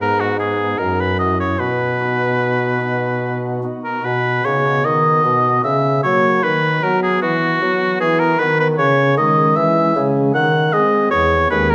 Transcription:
Already playing: pipe organ G#2 B3 D#4, bassoon G#2
0.01 oboe A#4
0.20 oboe F#4
0.40 pipe organ B3 D#4, oboe G#4
0.78 pipe organ F#2, bassoon F#2, oboe A#4
1.00 oboe B4
1.19 pipe organ C#4 E4 F#4, oboe D#5
1.40 oboe C#5
1.59 pipe organ B2, bassoon B2, oboe B4
2.00 pipe organ B3 D#4 F#4
2.80 pipe organ B3 D#4 F#4
3.63 pipe organ B3 D#4 F#4
3.84 oboe A#4
4.04 pipe organ B2, bassoon B2, oboe B4
4.45 pipe organ C#3 B3 D#4 F#4, bassoon C#3, oboe C#5
4.85 pipe organ D#3, bassoon D#3, oboe D#5
5.24 pipe organ B2 B3 D#4 F#4, bassoon B2
5.64 bassoon C#3, pipe organ C#3, oboe E5
6.03 bassoon F#3, pipe organ F#3 A#3 F#4, oboe C#5
6.43 bassoon D#3, pipe organ D#3, oboe B4
6.83 bassoon F#3, pipe organ F#3 B3 F#4, oboe A#4
7.03 oboe G#4
7.22 bassoon E3, pipe organ E3, oboe F#4
7.61 pipe organ F#3 B3 F#4, bassoon F#3
8.00 bassoon E3, pipe organ E3, oboe G#4
8.19 oboe A#4
8.39 bassoon D#3, pipe organ D#3 B3 F#4, oboe B4
8.60 oboe B4
8.78 bassoon C#3, pipe organ C#3, oboe C#5
9.17 bassoon D#3, pipe organ D#3 G#3 C#4 G#4, oboe D#5
9.56 bassoon E3, pipe organ E3, oboe E5
9.96 bassoon C#3, pipe organ C#3 G#3 C#4 G#4
10.34 bassoon D#3, pipe organ D#3, oboe F#5
10.73 bassoon G#3, pipe organ G#3 C4 G#4, oboe D#5
11.11 bassoon E2, pipe organ E2, oboe C#5
11.50 bassoon D#2, pipe organ D#2 G#3 C#4 G#4, oboe B4
11.70 oboe A#4

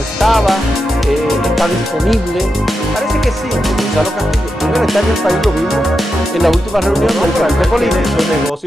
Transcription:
Already playing: analog synth pad A#3 C#4 F4 C5
0.07 closed hi-hat
0.21 analog synth bass A#1, closed hi-hat
0.34 analog synth bass A#1, closed hi-hat
0.48 snare, closed hi-hat
0.61 analog synth bass A#1, closed hi-hat
0.75 closed hi-hat
0.89 analog synth bass A#1, closed hi-hat
1.03 kick, closed hi-hat
1.16 closed hi-hat
1.30 analog synth bass G#1, closed hi-hat
1.44 analog synth bass A#1, closed hi-hat
1.58 snare, closed hi-hat
1.71 analog synth bass A#1, closed hi-hat
1.86 closed hi-hat
2.00 analog synth bass A#1, closed hi-hat
2.13 analog synth pad G#3 D#4 F#4, kick, closed hi-hat
2.27 closed hi-hat
2.40 analog synth bass G#1, closed hi-hat
2.55 analog synth bass G#1, closed hi-hat
2.68 snare, closed hi-hat
2.82 analog synth bass G#1, closed hi-hat
2.96 closed hi-hat
3.10 analog synth bass G#1, closed hi-hat
3.23 kick, closed hi-hat
3.37 closed hi-hat
3.51 analog synth bass F#1, closed hi-hat
3.64 analog synth bass G#1, snare, closed hi-hat
3.78 snare, closed hi-hat
3.92 analog synth bass G#1, closed hi-hat
4.05 closed hi-hat
4.20 analog synth bass G#1, closed hi-hat
4.34 analog synth pad A#3 C#5, kick, closed hi-hat
4.48 closed hi-hat
4.60 analog synth bass D#2, closed hi-hat
4.75 analog synth bass D#2, closed hi-hat
4.88 snare, closed hi-hat
5.02 analog synth bass D#2, closed hi-hat
5.16 closed hi-hat
5.30 analog synth bass D#2, closed hi-hat
5.43 kick, closed hi-hat
5.57 closed hi-hat
5.70 analog synth bass C#2, closed hi-hat
5.85 analog synth bass D#2, closed hi-hat
5.99 snare, closed hi-hat
6.12 analog synth bass D#2, closed hi-hat
6.26 closed hi-hat
6.40 analog synth bass D#2, closed hi-hat
6.53 analog synth pad G#3 C#4 F4 C5, kick, closed hi-hat
6.68 closed hi-hat
6.81 analog synth bass C#2, closed hi-hat
6.95 analog synth bass C#2, closed hi-hat
7.09 snare, closed hi-hat
7.22 analog synth bass C#2, closed hi-hat
7.35 closed hi-hat
7.49 analog synth bass C#2, closed hi-hat
7.64 kick, closed hi-hat
7.77 closed hi-hat
7.91 analog synth bass G#1, closed hi-hat
8.05 analog synth bass C#2, snare, closed hi-hat
8.19 snare, closed hi-hat
8.32 analog synth bass C#2, closed hi-hat
8.46 closed hi-hat

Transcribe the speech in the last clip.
estaba, eh, está disponible. Parece que sí, que Gonzalo Castillo, primero está en el país, lo vimos en la última reunión del comité político. Tiene su negocio